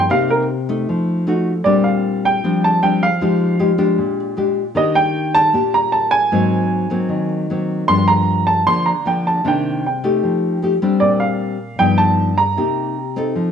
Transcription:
0.00 0.11 G5 medium
0.09 0.85 C3 medium
0.09 0.48 A#3 medium
0.09 0.48 D#4 medium
0.09 0.49 G4 medium
0.09 0.29 F5 medium
0.30 0.42 A#4 medium
0.69 1.24 A3 medium
0.69 1.24 D#4 medium
0.89 1.64 F3 medium
1.27 1.52 A3 medium
1.27 1.52 D#4 medium
1.27 1.52 F#4 medium
1.64 2.41 A#2 medium
1.64 2.40 G3 medium
1.64 2.40 C4 medium
1.64 2.40 D4 medium
1.64 1.85 D5 medium
1.84 2.24 F5 medium
2.25 2.64 G5 medium
2.44 3.19 F3 medium
2.44 2.79 G3 soft
2.44 2.80 C4 soft
2.44 2.80 D4 medium
2.64 2.82 A5 medium
2.82 3.07 G3 soft
2.82 3.07 C4 medium
2.82 3.08 D4 medium
2.82 3.02 G5 medium
3.03 4.15 F5 medium
3.21 3.97 F3 medium
3.21 3.57 G#3 medium
3.21 3.57 D#4 medium
3.21 3.57 G4 medium
3.59 3.71 G#3 medium
3.59 3.71 D#4 medium
3.59 3.71 G4 medium
3.78 4.34 G#3 medium
3.78 4.34 D4 medium
3.78 4.34 G4 medium
3.98 4.74 A#2 medium
4.37 4.62 G#3 medium
4.37 4.63 D4 soft
4.37 4.63 G4 medium
4.75 5.52 D#3 medium
4.75 5.51 A#3 medium
4.75 5.51 D4 medium
4.75 5.51 G4 medium
4.75 4.97 D#5 medium
4.95 5.36 G5 loud
5.35 5.71 A5 loud
5.53 6.30 A#2 medium
5.53 6.29 A#3 soft
5.53 6.29 D4 soft
5.53 6.29 G4 medium
5.74 5.94 A#5 medium
5.92 6.13 A5 medium
6.11 7.25 G#5 loud
6.32 7.08 G#2 medium
6.32 6.87 F#3 medium
6.32 6.88 A#3 medium
6.32 6.88 C4 medium
6.90 7.46 F#3 medium
6.90 7.46 A#3 medium
6.90 7.46 C4 medium
7.09 7.86 D#3 medium
7.50 7.86 F#3 soft
7.50 7.86 A#3 medium
7.50 7.86 C4 medium
7.88 8.64 G2 medium
7.88 8.63 F3 medium
7.88 8.63 A#3 medium
7.88 8.64 D4 medium
7.88 8.08 C6 loud
8.08 8.48 A#5 medium
8.47 8.67 A5 medium
8.66 9.42 D3 medium
8.66 8.92 F3 soft
8.66 8.92 A#3 soft
8.66 8.92 D4 medium
8.66 8.87 C6 medium
8.86 9.06 A#5 medium
9.05 9.41 F3 medium
9.05 9.41 A#3 soft
9.05 9.42 D4 medium
9.05 9.26 G5 medium
9.27 9.46 A5 medium
9.44 10.20 C3 medium
9.44 9.83 D#3 medium
9.44 9.83 A#3 medium
9.44 9.84 D4 medium
9.44 9.85 G5 medium
9.86 10.59 G5 medium
10.04 10.59 A3 medium
10.04 10.59 D#4 medium
10.04 10.59 G4 medium
10.23 10.82 F3 medium
10.62 10.73 A3 medium
10.62 10.74 D#4 soft
10.62 10.74 G4 medium
10.82 11.57 G3 medium
10.82 11.57 C4 medium
10.82 11.57 D4 medium
11.00 11.77 A#2 medium
11.00 11.20 D5 medium
11.20 11.80 F5 medium
11.79 12.55 G2 medium
11.79 12.31 F3 soft
11.79 12.31 B3 medium
11.79 12.32 D#4 medium
11.79 11.99 G5 medium
11.98 12.34 A5 medium
12.38 13.31 A#5 medium
12.57 13.33 C3 medium
12.57 12.96 A#3 medium
12.57 12.96 D#4 medium
12.57 12.96 G4 medium
13.16 13.51 C4 medium
13.16 13.51 D#4 medium
13.16 13.51 A4 medium
13.35 13.51 F3 medium

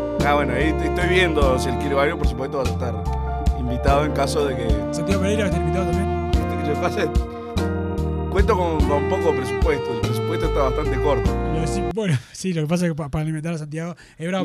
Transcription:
0.00 0.15 A#1 medium
0.00 0.15 A#2 soft
0.00 0.19 A#3 medium
0.00 0.18 D4 soft
0.00 0.64 D4 medium
0.00 0.18 G4 medium
0.00 0.19 G4 soft
0.00 0.18 C5 soft
0.00 0.20 C5 medium
0.00 0.18 D5 soft
0.00 1.40 A#5 medium
0.18 0.57 D2 medium
0.18 1.38 F3 soft
0.18 1.42 G#3 soft
0.18 1.40 D4 soft
0.18 1.41 F4 soft
0.18 1.41 G#4 medium
0.18 1.43 A#4 medium
0.18 1.41 F5 soft
0.18 cross-stick medium
0.18 closed hi-hat medium
0.60 0.98 C#2 medium
0.60 1.43 F4 medium
0.60 closed hi-hat soft
1.00 1.39 D2 medium
1.00 closed hi-hat soft
1.41 2.61 D#2 medium
1.41 2.61 D#3 medium
1.41 3.83 G3 soft
1.41 3.84 D4 medium
1.41 3.84 F4 soft
1.41 2.31 F4 medium
1.41 3.86 A4 medium
1.41 3.86 F5 medium
1.41 3.86 G5 medium
1.41 6.30 D6 medium
1.41 kick medium
1.41 closed hi-hat medium
1.45 3.85 A4 medium
1.83 closed hi-hat soft
2.23 kick medium
2.23 closed hi-hat soft
2.65 3.03 F2 medium
2.65 cross-stick medium
2.65 closed hi-hat medium
3.05 3.44 C2 medium
3.05 3.26 A5 medium
3.05 closed hi-hat soft
3.27 3.66 F5 medium
3.46 3.84 C#2 medium
3.46 kick medium
3.46 closed hi-hat soft
3.68 4.07 D5 medium
3.87 5.06 D2 medium
3.87 5.07 D3 medium
3.87 6.31 A#3 medium
3.87 6.30 D4 soft
3.87 6.30 F4 medium
3.87 6.29 A4 medium
3.87 11.21 F5 soft
3.87 6.31 A5 medium
3.87 kick loud
3.87 closed hi-hat medium
3.91 4.73 C4 medium
3.91 6.31 A#4 medium
4.28 closed hi-hat soft
4.69 5.55 D4 medium
4.69 kick medium
4.69 closed hi-hat soft
5.10 5.48 F2 medium
5.10 cross-stick medium
5.10 closed hi-hat medium
5.51 5.89 D#2 medium
5.51 6.34 F4 medium
5.51 closed hi-hat soft
5.92 6.30 E2 medium
5.92 closed hi-hat soft
6.33 7.52 F2 medium
6.33 7.56 A#3 medium
6.33 7.56 D#4 soft
6.33 7.56 F4 soft
6.33 7.23 F4 medium
6.33 7.55 A#4 medium
6.33 6.41 A#4 soft
6.33 7.55 C6 medium
6.33 11.21 D#6 medium
6.33 kick medium
6.33 closed hi-hat medium
6.41 7.60 C5 medium
6.74 closed hi-hat soft
7.15 kick medium
7.15 closed hi-hat soft
7.56 7.94 F2 medium
7.56 8.77 G3 medium
7.56 8.79 D#4 medium
7.56 8.80 F4 medium
7.56 11.22 G4 medium
7.56 8.81 A#4 medium
7.56 8.79 A#5 soft
7.56 cross-stick medium
7.56 closed hi-hat medium
7.97 8.35 D#2 medium
7.97 closed hi-hat soft
8.38 8.76 E2 medium
8.38 kick medium
8.38 closed hi-hat soft
8.79 9.99 F2 medium
8.79 11.21 G3 medium
8.79 11.22 D#4 soft
8.79 11.23 F4 soft
8.79 9.65 G4 medium
8.79 11.23 A5 soft
8.79 kick medium
8.79 closed hi-hat medium
8.83 11.24 A5 medium
9.21 closed hi-hat soft
9.61 10.02 A#4 medium
9.61 kick medium
9.61 closed hi-hat soft
10.03 10.40 A2 medium
10.03 10.87 A4 medium
10.03 cross-stick medium
10.03 closed hi-hat medium
10.43 10.81 G#1 medium
10.43 closed hi-hat soft
10.84 11.22 A1 medium
10.84 11.28 G4 medium
10.84 closed hi-hat soft
11.23 11.91 A#1 medium
11.23 11.91 A#2 medium
11.23 11.91 G3 medium
11.23 11.91 C4 medium
11.23 11.91 D4 soft
11.23 11.91 F4 medium
11.23 11.91 A#4 medium
11.23 11.91 G5 medium
11.23 11.91 C6 soft
11.23 11.91 D6 medium
11.23 kick medium
11.23 closed hi-hat medium
11.28 11.91 A#4 medium
11.67 closed hi-hat soft

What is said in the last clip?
Ah, bueno, ahí te- estoy viendo si el kilo algo, por supuesto vas a estar invitado en caso de que... Santiago Pereira va a estar invitado también. Este, lo que pasa es, cuento con, con poco presupuesto, el presupuesto está bastante corto. Lo bueno, sí, lo que pasa es que pa- para alimentar a Santiago es bravo.